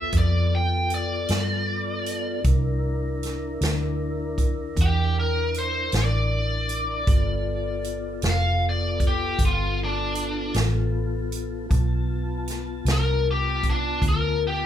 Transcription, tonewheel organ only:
Already playing: B3 F4 A4
2.46 D4 E4 A#4
7.07 B3 F4 A4
11.69 B3 F4 A5

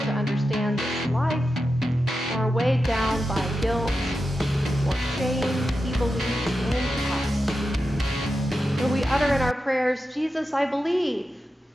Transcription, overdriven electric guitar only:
0.03 C#3 G#3
0.27 C#3 G#3
0.53 C#3 G#3
0.78 E2 B2 E3
1.04 E2 B2
1.30 E2 B2
1.56 E2 B2
1.82 E2 B2
2.07 E2 B2 E3
2.33 E2 B2
2.60 E2 B2
2.84 F#2 C#3 F#3
3.11 F#2 C#3
3.37 F#2 C#3
3.63 F#2 C#3
3.87 F#2 C#3 F#3
4.14 F#2 C#3
4.40 F#2 C#3
4.66 F#2 C#3
4.91 B2 F#3 B3
5.18 B2 F#3
5.43 B2 F#3
5.68 B2 F#3
5.93 B2 F#3
6.20 B2 F#3 B3
6.46 B2 F#3
6.72 C#3 G#3 C#4
6.97 C#3 G#3 C#4
7.23 C#3 G#3
7.49 C#3 G#3
7.74 C#3 G#3
8.00 C#3 G#3 C#4
8.25 C#3 G#3
8.52 C#3 G#3
8.78 C#3 G#3
9.04 E2 B2 E3
9.29 E2 B2

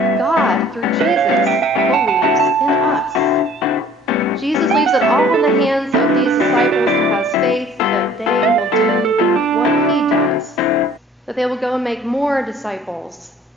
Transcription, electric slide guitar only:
Already playing: E5
1.01 C#5 F5
1.16 C#5 F5
1.31 C#5 F5
1.46 E5 G5
1.62 E5 G5
1.78 E5 G5
1.93 F#5 A5
2.08 F#5 A5
2.23 F#5 A5
2.40 A5
4.71 A5
4.86 F#5
5.02 E5
5.18 B4
5.34 A4
5.94 D4 B4
6.09 D4 B4
6.25 D4 B4
6.41 F#4 D5
6.57 F#4 D5
6.72 F#4 D5
6.87 D5
8.43 F5
8.58 D5
8.73 A4
8.89 D5
9.05 A4
9.21 F4
9.36 D4

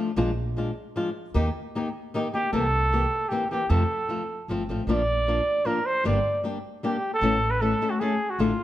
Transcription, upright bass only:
0.17 A#1
1.35 D#2
2.53 C2
3.70 F2
4.48 G1
4.69 A1
4.87 A#1
6.06 G1
7.21 A1
8.39 A1

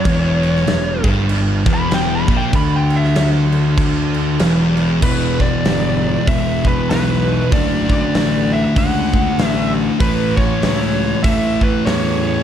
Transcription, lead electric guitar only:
Already playing: C#5
1.74 B5
1.94 G5
2.15 B5
2.37 G5
2.55 B5
2.76 G5
2.96 E5
5.03 B4
5.41 D5
6.28 E5
6.67 B4
6.90 B4
7.53 D5
8.53 E5
8.78 F#5
9.45 E5
10.00 B4
10.36 C#5
11.24 E5
11.63 B4
11.85 C#5

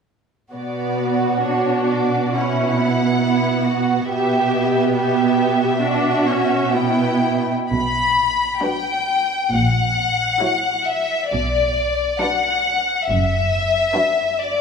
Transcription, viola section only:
0.54 B3
1.42 D4
2.32 C#4
2.78 B3
4.08 B3
5.82 D4
6.27 C#4
6.73 B3
8.61 F#3 D4
10.41 F#3 E4
12.19 F#3 D4
13.95 F#3 D4

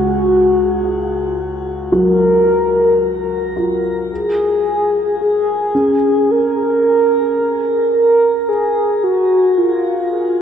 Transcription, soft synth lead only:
Already playing: F#4
1.92 A#4
4.10 G#4
5.21 G#4
6.31 A#4
7.93 A#4
8.48 G#4
9.03 F#4
9.57 F4

